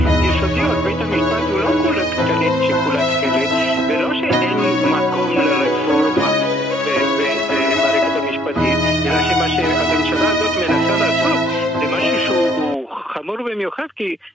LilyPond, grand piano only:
<<
  \new Staff \with { instrumentName = "Grand piano" } { \time 4/4 \key e \major \tempo 4 = 113 <dis' e' gis' b'>4 <dis' e' gis' b'>4 <dis' e' gis' b'>8 <dis' e' gis' b'>8 <dis' e' gis' b'>4 | <c' e' a' b'>4 <c' e' a' b'>4 <c' e' a' b'>8 <c' e' a' c''>8 <c' e' a' c''>4 | <cis' dis' fis' b'>4 <cis' dis' fis' b'>4 <cis' dis' fis' b'>8 <cis' dis' fis' gis'>8 <cis' dis' fis' b'>8 <cis' e' gis' b'>8~ | <cis' e' gis' b'>8 r8 <cis' e' gis' b'>4 <cis' e' gis' b'>8 <cis' e' gis' b'>8 <cis' e' gis' b'>4 |
<dis' e' gis' b'>4 <dis' e' gis' b'>4 <dis' e' gis' b'>8 <dis' e' gis' b'>8 <dis' e' gis' b'>4 | <c' e' a' b'>4 <c' e' a' b'>4 <c' e' a' c''>8 <c' e' a' c''>8 <c' e' a' c''>4 | }
  \new Staff \with { instrumentName = "Grand piano" } { \clef bass \time 4/4 \key e \major <e, b,>1 | <a, e>1 | <b, fis>2.~ <b, fis>8 <cis gis>8~ | <cis gis>2.~ <cis gis>8 r8 |
<e, b,>1 | <a, e>1 | }
>>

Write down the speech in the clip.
יסודיות. בית המשפט הוא לא טלית שכולה תכלת, ולא שאין מקום לרפורמה. במערכת המשפטית, אלא שמה שהממשלה הזאת מנסה לעשות זה משהו שהוא חמור במיוחד, כי